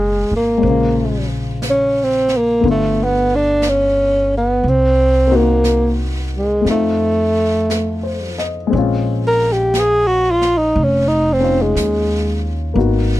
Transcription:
Already playing: upright bass F#1, grand piano B2 F#3 G#3 C#4 D#4 F4, tenor saxophone G#3
0.31 upright bass G#1
0.36 tenor saxophone A#3
0.58 grand piano G#3 C5
0.62 upright bass A#1, brush sweep
0.66 grand piano C#3 F4
1.62 brush sweep, snare, hi-hat pedal
1.70 tenor saxophone C#4
2.04 tenor saxophone C4
2.28 snare
2.37 tenor saxophone A#3
2.61 upright bass G1, grand piano A3 B3, brush sweep
2.65 grand piano D3 F4
2.70 tenor saxophone A3
3.04 tenor saxophone B3
3.35 tenor saxophone D4
3.62 brush sweep, snare, hi-hat pedal
3.69 tenor saxophone C#4
4.37 tenor saxophone B3
4.63 upright bass C2, brush sweep
4.69 tenor saxophone C4
5.27 grand piano A#3 C4 D#4
5.32 grand piano F#4
5.36 tenor saxophone A#3
5.64 brush sweep, snare, hi-hat pedal
6.37 tenor saxophone G#3
6.61 upright bass F2, grand piano A3 C4
6.66 grand piano D#4, brush sweep, snare
6.70 tenor saxophone A3, grand piano F4
7.70 grand piano A4, brush sweep, snare, hi-hat pedal
8.03 grand piano C5
8.38 grand piano D#5, snare
8.67 grand piano G#3 C4
8.73 upright bass A#1, grand piano C#4, brush sweep
8.78 grand piano F4
9.27 tenor saxophone A#4
9.52 tenor saxophone G4
9.74 brush sweep, snare, hi-hat pedal
9.79 tenor saxophone G#4
10.07 tenor saxophone F#4
10.31 tenor saxophone F4
10.42 snare
10.57 tenor saxophone D#4
10.76 upright bass F1, brush sweep
10.83 tenor saxophone C#4
11.08 tenor saxophone D#4
11.33 tenor saxophone C4
11.40 grand piano C#4 D#4 F4
11.62 tenor saxophone G#3
11.75 upright bass D#2, brush sweep, snare, hi-hat pedal
12.74 upright bass G#1, grand piano A#3 B3 D#4, brush sweep
12.78 grand piano F#4

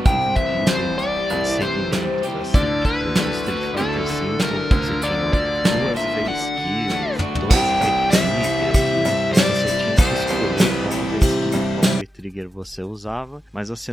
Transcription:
0.05 grand piano C2, steel-string acoustic guitar C3 G3 C4 E4, lead electric guitar G5, kick, closed hi-hat
0.09 steel-string acoustic guitar C5
0.35 overdriven electric guitar E3, lead electric guitar E5, kick, closed hi-hat
0.66 steel-string acoustic guitar C3 G3 C4 E4, lead electric guitar C5, snare, closed hi-hat
0.71 steel-string acoustic guitar C5
0.98 steel-string acoustic guitar G3 C4, overdriven electric guitar G4, lead electric guitar D5, closed hi-hat
1.02 steel-string acoustic guitar E4 C5
1.16 steel-string acoustic guitar C4 E4 C5
1.28 grand piano C2, overdriven electric guitar E4, closed hi-hat
1.46 steel-string acoustic guitar C4 E4 C5
1.60 grand piano C3, overdriven electric guitar E3, steel-string acoustic guitar G3 C4 E4 C5, lead electric guitar C5, closed hi-hat
1.92 steel-string acoustic guitar C3 G3 C4 E4 C5, snare, closed hi-hat
2.22 steel-string acoustic guitar G3 C4 E4, overdriven electric guitar G4, closed hi-hat
2.27 steel-string acoustic guitar C5
2.41 steel-string acoustic guitar C4 E4 C5
2.54 grand piano D2, steel-string acoustic guitar D3 E3, lead electric guitar D5, kick, closed hi-hat
2.58 steel-string acoustic guitar A3 D4 F#4 D5
2.85 overdriven electric guitar D3, lead electric guitar B4, kick, closed hi-hat
3.15 steel-string acoustic guitar D3 E3 A3 D4 F#4 D5, snare, closed hi-hat
3.46 steel-string acoustic guitar A3 D4 F#4, closed hi-hat
3.51 steel-string acoustic guitar D5
3.63 steel-string acoustic guitar A3 D4 F#4 D5
3.77 grand piano D2, overdriven electric guitar E4, lead electric guitar A4, closed hi-hat
3.94 steel-string acoustic guitar A3 D4 F#4 D5
4.08 overdriven electric guitar D3, grand piano D3, steel-string acoustic guitar A3 D4 F#4, closed hi-hat
4.12 steel-string acoustic guitar D5
4.39 steel-string acoustic guitar D3 E3 D4 F#4 D5, overdriven electric guitar A3, lead electric guitar A#4, snare, closed hi-hat
4.71 grand piano D2, overdriven electric guitar D3, steel-string acoustic guitar F3 D4 F4 A#4, kick, closed hi-hat
4.86 steel-string acoustic guitar D4 F4 A#4
5.02 steel-string acoustic guitar D3 F3 D4 F4 A#4, lead electric guitar D5, closed hi-hat
5.33 overdriven electric guitar D3, lead electric guitar D5, kick, closed hi-hat
5.64 steel-string acoustic guitar D3 F3 D4 F4 A#4, overdriven electric guitar A#3, snare, closed hi-hat
5.94 steel-string acoustic guitar F3 D4 F4 A#4, lead electric guitar E5, closed hi-hat
6.10 steel-string acoustic guitar D4 F4 A#4
6.25 steel-string acoustic guitar D3 E3 A3 D4 F#4 D5, lead electric guitar F#5
6.40 steel-string acoustic guitar A3 D4 F#4 D5
6.56 overdriven electric guitar D3, steel-string acoustic guitar A3 D4 F#4 D5
6.88 steel-string acoustic guitar D3 E3 A3 D4 F#4 D5, snare
7.18 steel-string acoustic guitar A3 D4 F#4 D5, mid tom
7.35 steel-string acoustic guitar A3 D4 F#4 D5, floor tom
7.50 grand piano C2, steel-string acoustic guitar C3 G3 C4 E4 G4, overdriven electric guitar E3, tonewheel organ G4 C5 E5 C6, lead electric guitar G5, kick, crash, shaker
7.81 grand piano C2, steel-string acoustic guitar G3 C4, ride, shaker
7.86 steel-string acoustic guitar E4 G4
8.10 steel-string acoustic guitar C3 G3, lead electric guitar E5, snare, ride, shaker
8.15 steel-string acoustic guitar C4 E4 G4
8.43 steel-string acoustic guitar G3 C4 E4, ride, shaker
8.47 steel-string acoustic guitar G4
8.59 steel-string acoustic guitar C4 E4 G4
8.71 grand piano C3, lead electric guitar E5, kick, ride, shaker
8.91 steel-string acoustic guitar C4 E4 G4
9.05 grand piano G2, steel-string acoustic guitar G3 C4 E4 G4, ride, shaker
9.33 steel-string acoustic guitar C3, lead electric guitar D5, snare, ride, shaker
9.37 steel-string acoustic guitar G3 C4 E4 G4
9.67 steel-string acoustic guitar G3 C4 E4 G4, ride, shaker
9.97 grand piano C2, steel-string acoustic guitar C3 G3 C4 E4 G4, overdriven electric guitar E3, lead electric guitar C5, tonewheel organ B5, kick, ride, shaker
10.28 grand piano C2, steel-string acoustic guitar G3 C4, ride, shaker
10.33 steel-string acoustic guitar E4 G4
10.57 steel-string acoustic guitar C3, lead electric guitar B4, snare, ride, shaker
10.61 steel-string acoustic guitar G3 C4 E4 G4
10.91 steel-string acoustic guitar G3 C4 E4, ride, shaker
10.95 steel-string acoustic guitar G4
11.08 steel-string acoustic guitar C4 E4 G4
11.21 grand piano C3, kick, ride, shaker
11.39 steel-string acoustic guitar C4 E4 G4
11.52 grand piano G2, steel-string acoustic guitar G3 C4 E4, ride, shaker
11.56 steel-string acoustic guitar G4
11.82 steel-string acoustic guitar C3 G3 C4 E4, snare, ride, shaker
11.87 steel-string acoustic guitar G4

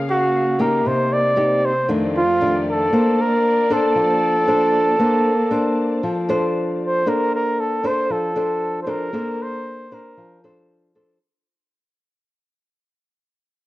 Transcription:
Already playing: nylon-string guitar C#3 A#3 G#4, string section A#3 G#4 F5
0.10 flugelhorn F#4
0.59 nylon-string guitar A#3 D#4 G4, flugelhorn A#4
0.85 nylon-string guitar C3, string section C4 C5, flugelhorn C5
1.13 flugelhorn D5
1.36 nylon-string guitar A#3 D#4 G4
1.65 flugelhorn C5
1.88 nylon-string guitar F2 D#3 A3 D4, string section A3 F4 G4 D5
2.17 flugelhorn F4
2.41 nylon-string guitar D#3 A3 D4
2.70 flugelhorn A4
2.92 string section A#3 C5 A5, nylon-string guitar A#3 D4 C5
3.21 flugelhorn A#4
3.70 nylon-string guitar D4 A4 C5, flugelhorn A4
3.95 nylon-string guitar F3
4.47 nylon-string guitar D4 A4 C5
4.99 nylon-string guitar A#3 D4 A4 C5
5.51 nylon-string guitar D4 A4 C5
6.03 nylon-string guitar F3
6.29 nylon-string guitar D4 A4 C5
6.83 flugelhorn C5
7.06 nylon-string guitar A#3 D4 A4 C5, flugelhorn A#4
7.35 flugelhorn A#4
7.60 flugelhorn A4
7.83 nylon-string guitar D4 A4 C5, flugelhorn C5
8.10 nylon-string guitar F3, flugelhorn A4
8.36 nylon-string guitar D4 A4 C5
8.83 nylon-string guitar D4, flugelhorn C5
8.87 nylon-string guitar A4 C5, flugelhorn A#4
9.13 nylon-string guitar A#3 D4 A4 C5
9.42 flugelhorn C5
9.91 nylon-string guitar D4 C5, flugelhorn A#4
10.17 nylon-string guitar F3
10.44 nylon-string guitar D4 A4 C5
10.95 nylon-string guitar D4 A4 C5

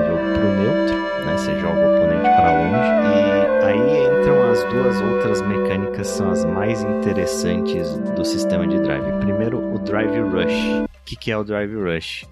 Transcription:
Already playing: soft synth lead D5
0.05 analog synth pad G3 E4 D5
1.75 soft synth lead D5
2.00 analog synth pad A3 D4 B4
2.24 soft synth lead F#5
2.73 soft synth lead E5
2.97 soft synth lead D5
3.22 soft synth lead D5
3.46 soft synth lead C5
3.70 soft synth lead B4
3.95 analog synth pad G3 F#4 B4
5.90 analog synth pad A3 G4 C5
7.85 analog synth pad G3 E4 D5
9.80 analog synth pad A3 D4 B4

